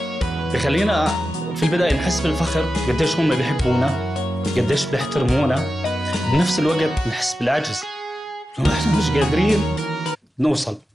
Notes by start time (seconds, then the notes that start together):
Already playing: F#2 F#3 A#3 D#4 F#4 C#5
0.21 E2 E3 G#3 C#4 F#4 B4, kick, closed hi-hat
0.50 C#4, closed hi-hat
0.78 E3 G#3 C#5, closed hi-hat
1.06 A#5, snare, closed hi-hat
1.34 B2 F#4, closed hi-hat
1.63 G#3 G#4, closed hi-hat
1.90 C#2 C#3 E3 B3 C#4 E4 G#4, kick, closed hi-hat
2.19 C#4 C#5, closed hi-hat
2.47 E3 G#3 B4 C#5, closed hi-hat
2.61 B3
2.75 G#4, snare, closed hi-hat
3.03 G#2 E4 B4, closed hi-hat
3.32 B3 G#4 B4, closed hi-hat
3.59 F#2 E4 F#4 A#4, kick, closed hi-hat
3.88 C#4, closed hi-hat
4.16 F#3 A#3 C#5, closed hi-hat
4.44 A#4, snare, closed hi-hat
4.72 C#3 E4, closed hi-hat
5.01 A#3 G#4, closed hi-hat
5.28 F#2 F#4 A#4, kick, closed hi-hat
5.57 D#4 C#5, closed hi-hat
5.84 F#3 B3 B4 D#5, closed hi-hat
6.13 B4 A#5, snare, closed hi-hat
6.41 F#2 F#4, closed hi-hat
6.58 A#4
6.69 G#3 F#4 C#5, closed hi-hat
6.83 B3
6.97 kick, crash
7.54 F#4
7.83 G#4
8.64 D#2 D#3 A#3 C#4 F#4 A#4, kick, crash
8.94 C#4 B4, closed hi-hat
9.21 F#3 F#4 G#4 C#5, closed hi-hat
9.49 F#3 A#4, snare, closed hi-hat
9.77 E3 A#4, closed hi-hat
10.06 D#3 B4, closed hi-hat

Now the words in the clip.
بخلينا في البداية نحس بالفخر قديش هم بيحبونا قديش بيحترمونا. وبنفس الوقت نحس بالعجز انه إحنا مش قادرين نوصل.